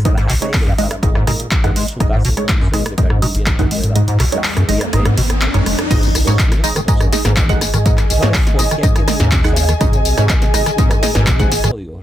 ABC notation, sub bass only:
X:1
M:4/4
L:1/16
Q:1/4=123
K:G#m
V:1 name="Sub bass" clef=bass
G,, z B,,, z3 G,,, z G,,, z G,, z2 G,,, z2 | G,,, z B,,, z3 G,,, z4 G,,,3 z G,,- | G,, z B,,, z3 G,,, z G,,, z G,,,2 z G,,, F,,, z | G,,, z B,,, z3 G,,, z4 G,,,3 z G,,- |
G,, z B,,, z3 G,,, z4 D,,4 z | G,,, z B,,, z3 G,,, z4 G,,,3 z G,, |]